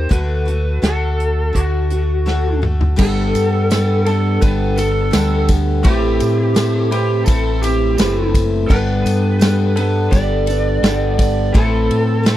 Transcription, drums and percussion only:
0.11 kick, closed hi-hat
0.48 closed hi-hat
0.83 snare, closed hi-hat
1.20 closed hi-hat
1.55 kick, closed hi-hat
1.90 closed hi-hat
2.27 snare
2.63 mid tom
2.81 floor tom
2.99 kick, crash, tambourine
3.35 ride, tambourine
3.71 snare, ride, tambourine
4.06 ride, tambourine
4.42 kick, ride, tambourine
4.78 ride, tambourine
5.13 snare, ride, tambourine
5.48 kick, ride, tambourine
5.84 kick, ride, tambourine
6.20 ride, tambourine
6.56 snare, ride, tambourine
6.92 ride, tambourine
7.26 kick, ride, tambourine
7.63 ride, tambourine
7.98 snare, ride, tambourine
8.34 kick, ride, tambourine
8.70 kick, tambourine, crash
9.06 ride, tambourine
9.41 snare, ride, tambourine
9.77 ride, tambourine
10.12 kick, ride, tambourine
10.47 ride, tambourine
10.84 snare, ride, tambourine
11.19 kick, ride, tambourine
11.55 kick, ride, tambourine
11.91 ride
12.26 snare, ride, tambourine

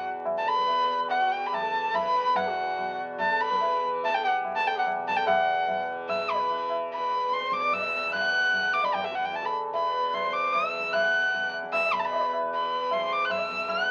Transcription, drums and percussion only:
0.25 tabla na, tabla ge
0.46 tabla te
0.57 tabla ge
0.68 tabla tin
1.10 tabla tin
1.53 tabla na, tabla ge
1.74 tabla te
1.94 tabla na, tabla ge
2.15 tabla te
2.35 tabla na, tabla ge
2.78 tabla tin, tabla ge
3.19 tabla na, tabla ge
3.41 tabla te
3.51 tabla ge
3.61 tabla tin
4.04 tabla tin
4.45 tabla na, tabla ge
4.86 tabla na, tabla ge
5.07 tabla ge
5.27 tabla na, tabla ge
5.68 tabla tin, tabla ge
6.09 tabla na, tabla ge
6.30 tabla ge
6.50 tabla tin
6.70 tabla na
6.90 tabla tin
7.32 tabla te
7.42 tabla te
7.52 tabla ke
7.62 tabla te
7.72 tabla tin, tabla ge
8.13 tabla na, tabla ge
8.53 tabla tin, tabla ge
8.74 tabla na
8.84 tabla ke
8.94 tabla na, tabla ge
9.14 tabla te
9.23 tabla ge
9.33 tabla tin
9.74 tabla tin
10.14 tabla na, tabla ge
10.54 tabla na, tabla ge
10.74 tabla ge
10.94 tabla na, tabla ge
11.34 tabla tin, tabla ge
11.53 tabla na
11.63 tabla ke
11.73 tabla na, tabla ge
11.93 tabla ge
12.12 tabla tin
12.33 tabla na
12.52 tabla tin
12.91 tabla na, tabla ge
13.30 tabla na, tabla ge
13.50 tabla ge
13.69 tabla na, tabla ge

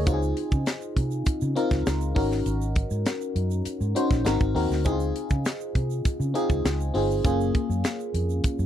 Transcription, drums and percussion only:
0.07 kick, closed hi-hat, shaker
0.22 shaker
0.37 closed hi-hat
0.52 kick, shaker
0.66 snare, closed hi-hat, shaker
0.81 shaker
0.96 kick, closed hi-hat
1.11 shaker
1.26 kick, closed hi-hat, shaker
1.41 shaker
1.56 closed hi-hat
1.71 kick, snare, shaker
1.86 snare, closed hi-hat, shaker
2.01 shaker
2.16 kick, open hi-hat
2.32 snare, shaker
2.46 closed hi-hat, shaker
2.62 shaker
2.76 kick, closed hi-hat
2.91 shaker
3.06 snare, closed hi-hat, shaker
3.21 shaker
3.36 closed hi-hat
3.51 shaker
3.65 closed hi-hat, shaker
3.81 shaker
3.96 closed hi-hat
4.11 kick, snare, shaker
4.26 snare, closed hi-hat, shaker
4.40 kick, shaker
4.56 open hi-hat
4.71 snare, shaker
4.85 kick, closed hi-hat, shaker
5.00 shaker
5.16 closed hi-hat
5.30 kick, shaker
5.45 snare, closed hi-hat, shaker
5.61 shaker
5.75 kick, closed hi-hat
5.90 shaker
6.05 kick, closed hi-hat, shaker
6.21 shaker
6.35 closed hi-hat
6.50 kick, shaker
6.66 snare, closed hi-hat, shaker
6.80 shaker
6.95 open hi-hat
7.11 shaker
7.25 kick, closed hi-hat, shaker
7.41 shaker
7.55 kick, closed hi-hat
7.71 shaker
7.84 snare, closed hi-hat, shaker
8.00 shaker
8.14 closed hi-hat
8.30 shaker
8.44 kick, closed hi-hat, shaker
8.59 shaker

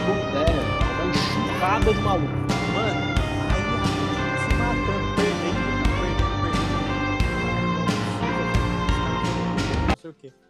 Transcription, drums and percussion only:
0.47 kick, open hi-hat
0.81 kick, snare
1.14 snare, open hi-hat
1.82 kick, open hi-hat
2.49 snare, open hi-hat
3.16 kick, open hi-hat
3.50 kick
3.84 snare, open hi-hat
4.50 kick, open hi-hat
5.17 snare, open hi-hat
5.85 kick, open hi-hat
6.19 kick
6.53 snare, open hi-hat
7.20 kick, open hi-hat
7.88 snare, open hi-hat
8.54 kick, open hi-hat
8.89 kick, snare
9.23 snare
9.57 snare
9.74 floor tom
9.90 kick, crash

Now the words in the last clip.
Puta, é, é uma enxurrada de maluco. Mano, aí a gente se matando, perdendo, cara, perdendo, perdendo, a gente. Caralho, não é possível, velho. Os caras são muito bons, não sei o quê.